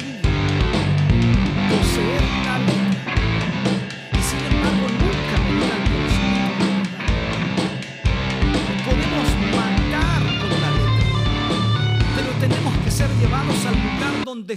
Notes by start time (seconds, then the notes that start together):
0.00 ride
0.24 G2 D3 G3, kick, ride
0.48 ride
0.60 D3 A3, kick
0.71 G2 D3, snare, ride
0.84 G2 D3
0.98 ride
1.09 A#2 F3 A#3, kick
1.22 ride
1.33 C3 G3, kick
1.45 G2 D3, ride
1.57 G2 D3 G3
1.70 snare, ride
1.82 F2 C3 F3, kick
1.95 ride
2.19 C3 G3 C4, kick, crash
2.44 ride
2.55 C3 G3
2.67 C3 G3, snare, ride
2.92 ride
3.16 A2 E3 A3, kick, ride
3.40 muted distorted electric guitar stroke, ride
3.51 C3 G3
3.65 snare, ride
3.90 ride
4.13 C3 G3 C4, kick, ride
4.39 ride
4.51 G3 D4, kick
4.62 C3 G3, snare, ride
4.74 C3 G3
4.88 ride
4.99 D3 A3, kick
5.10 D3 A3 D4, ride
5.35 C3 G3, kick, ride
5.49 G3 D4
5.60 C3 G3 C4, snare, ride
5.84 D3 A3 D4, kick, ride
6.10 C3 G3 C4, kick, crash
6.35 ride
6.46 C3 G3
6.59 C3 G3, snare, ride
6.84 ride
7.07 A2 E3 A3, kick, ride
7.32 muted distorted electric guitar stroke, ride
7.45 C3 G3
7.57 snare, ride
7.82 ride
8.05 C3 G3 C4, kick, ride
8.30 ride
8.42 G3 D4, kick
8.54 C3 G3, snare, ride
8.68 C3 G3
8.78 ride
8.91 D3 A3, kick
9.03 D3 A3 D4, ride
9.28 C3 G3, kick, ride
9.40 G3 D4
9.52 C3 G3 C4, snare, ride
9.76 D3 A3 D4, kick, ride
10.01 D2 A2 D3, kick, crash
10.26 D2 A2 F5
10.41 D5
10.49 D2 A2 D3, snare, open hi-hat
10.76 D2 A2, kick
10.88 C5
10.99 D2 A2, kick, open hi-hat
11.15 D5
11.25 D2 A2 D3, kick
11.50 D2 A2, snare, open hi-hat
11.75 D2 A2 F#5
12.00 D2 A2 D3, kick, open hi-hat
12.25 D2 A2
12.50 D2 A2 D3, snare, open hi-hat
12.74 D2 A2, kick
12.87 kick
13.00 D2 A2, kick, open hi-hat
13.24 D2 A2 D3, kick
13.49 C3 G3 C4, snare, open hi-hat
13.73 C3 G3 C4, kick
13.98 D2 A2 D3, open hi-hat